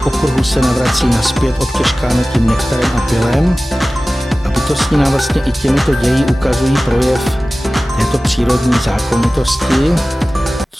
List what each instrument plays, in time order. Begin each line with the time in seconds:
Already playing: fm bass C2, grand piano C3 A3 F4 G4 E5, ambient pad G4 G5, string machine A5
0.02 ambient pad A5, synth bell C6, closed hi-hat
0.13 fm bass C2, grand piano C3 A3 F4 G4 F5, synth bell C6, open hi-hat, tambourine, shaker
0.27 closed hi-hat, tambourine, shaker
0.38 kick, closed hi-hat, tambourine, shaker
0.52 fm bass C2, grand piano C3 A3 F4 G4 E5, closed hi-hat
0.62 synth bell D6, cross-stick, open hi-hat, tambourine, shaker
0.76 closed hi-hat, tambourine, shaker
0.87 kick, clap, closed hi-hat, tambourine, shaker
1.01 fm bass C2, grand piano C3 C4 E4 B4 G5, cross-stick, closed hi-hat, tambourine
1.11 ambient pad E4, open hi-hat, tambourine, shaker
1.25 synth bell C6, cross-stick, closed hi-hat, tambourine, shaker
1.36 fm bass C2, grand piano C3 C4 E4 B4 D5, synth bell C6, kick, closed hi-hat, tambourine, shaker
1.50 closed hi-hat, tambourine
1.61 synth bell C6, open hi-hat, tambourine, shaker
1.74 fm bass C2, grand piano C3 C4 E4 B4 D5, synth bell C6, closed hi-hat, tambourine, shaker
1.85 kick, clap, closed hi-hat, tambourine, shaker
1.99 ambient pad D5, closed hi-hat, tambourine
2.10 fm bass C2, grand piano C3 C4 E4 B4 E5, open hi-hat, tambourine, shaker
2.23 closed hi-hat, tambourine, shaker
2.35 kick, closed hi-hat, tambourine, shaker
2.48 fm bass C2, grand piano C3 C4 E4 B4 D5, synth bell D6, closed hi-hat, tambourine
2.59 cross-stick, open hi-hat, tambourine, shaker
2.72 closed hi-hat, tambourine, shaker
2.83 kick, clap, closed hi-hat, tambourine, shaker
2.97 fm bass C2, grand piano C3 C4 E4 B4 G5, synth bell C6, cross-stick, closed hi-hat, tambourine
3.08 open hi-hat, tambourine, shaker
3.22 cross-stick, closed hi-hat, tambourine, shaker
3.33 fm bass C2, grand piano C3 D4 F4 C5 E5, ambient pad F4, kick, closed hi-hat, tambourine, shaker
3.47 closed hi-hat
3.57 open hi-hat, tambourine, shaker
3.71 fm bass C2, grand piano C3 D4 F4 C5 E5, closed hi-hat, tambourine, shaker
3.82 kick, clap, closed hi-hat, tambourine, shaker
3.96 synth bell C6, closed hi-hat
4.07 fm bass C2, grand piano C3 D4 F4 C5 F5, synth bell C6, open hi-hat, tambourine, shaker
4.20 closed hi-hat, tambourine, shaker
4.31 kick, closed hi-hat, tambourine, shaker
4.45 fm bass C2, grand piano C3 D4 F4 C5 E5, closed hi-hat
4.56 synth bell D6, cross-stick, open hi-hat, tambourine, shaker
4.70 closed hi-hat, tambourine, shaker
4.80 kick, clap, closed hi-hat, tambourine, shaker
4.94 fm bass C2, grand piano C3 C4 G4 B4 G5, cross-stick, closed hi-hat, tambourine
5.05 ambient pad C4, open hi-hat, tambourine, shaker
5.15 ambient pad G4, tambourine
5.19 synth bell G6, cross-stick, closed hi-hat, shaker
5.29 fm bass C2, grand piano C3 C4 G4 B4 D5, ambient pad D5, kick, closed hi-hat, tambourine, shaker
5.43 closed hi-hat, tambourine
5.54 open hi-hat, tambourine, shaker
5.68 fm bass C2, grand piano C3 C4 G4 B4 D5, closed hi-hat, tambourine, shaker
5.78 kick, clap, closed hi-hat, tambourine, shaker
5.92 ambient pad B5, synth bell G6, closed hi-hat, tambourine
6.03 fm bass C2, grand piano C3 C4 G4 B4 E5, open hi-hat, tambourine, shaker
6.17 closed hi-hat, tambourine, shaker
6.28 kick, closed hi-hat, tambourine, shaker
6.42 fm bass C2, grand piano C3 C4 G4 B4 D5, closed hi-hat, tambourine
6.53 cross-stick, open hi-hat, tambourine, shaker
6.66 closed hi-hat, tambourine, shaker
6.77 kick, clap, closed hi-hat, tambourine, shaker
6.91 fm bass C2, grand piano C3 A3 F4 G4 G5, cross-stick, closed hi-hat, tambourine
7.02 open hi-hat, tambourine, shaker
7.15 cross-stick, closed hi-hat, tambourine, shaker
7.26 fm bass C2, grand piano C3 A3 F4 G4 E5, kick, closed hi-hat, tambourine, shaker
7.40 closed hi-hat
7.51 open hi-hat, tambourine, shaker
7.65 fm bass C2, grand piano C3 A3 F4 G4 E5, closed hi-hat, tambourine, shaker
7.75 ambient pad G5, kick, clap, closed hi-hat, tambourine, shaker
7.89 ambient pad A5, synth bell C6, closed hi-hat
8.00 fm bass C2, grand piano C3 A3 F4 G4 F5, synth bell C6, open hi-hat, tambourine, shaker
8.14 closed hi-hat, shaker
8.25 kick, closed hi-hat, tambourine, shaker
8.38 fm bass C2, grand piano C3 A3 F4 G4 E5, closed hi-hat
8.49 synth bell D6, cross-stick, open hi-hat, tambourine, shaker
8.63 closed hi-hat, tambourine, shaker
8.74 kick, clap, closed hi-hat, tambourine, shaker
8.87 fm bass C2, grand piano C3 C4 E4 B4 G5, cross-stick, closed hi-hat, tambourine
8.99 ambient pad E4, open hi-hat, tambourine, shaker
9.12 synth bell C6, cross-stick, closed hi-hat, tambourine, shaker
9.23 fm bass C2, grand piano C3 C4 E4 B4 D5, synth bell C6, kick, closed hi-hat, tambourine, shaker
9.37 closed hi-hat, tambourine
9.48 synth bell C6, open hi-hat, tambourine, shaker
9.61 fm bass C2, grand piano C3 C4 E4 B4 D5, synth bell C6, clap, closed hi-hat, tambourine, shaker
9.72 kick, clap, closed hi-hat, tambourine, shaker
9.78 ambient pad D5
9.86 open hi-hat, tambourine
9.97 fm bass C2, grand piano C3 C4 E4 B4 E5, open hi-hat, tambourine, shaker
10.10 closed hi-hat, tambourine, shaker
10.20 kick, closed hi-hat, tambourine, shaker
10.35 fm bass C2, grand piano C3 C4 E4 B4 D5, synth bell D6, closed hi-hat, tambourine
10.46 cross-stick, open hi-hat, tambourine, shaker
10.60 fm bass C2, grand piano C3 C4 E4 B4 G5, closed hi-hat, tambourine, shaker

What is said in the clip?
okruhu se navrací naspět obtěžkána tím nektarem a pilem. A bytostní nám vlastně i těmito dějí ukazují projev této přírodní zákonitosti, to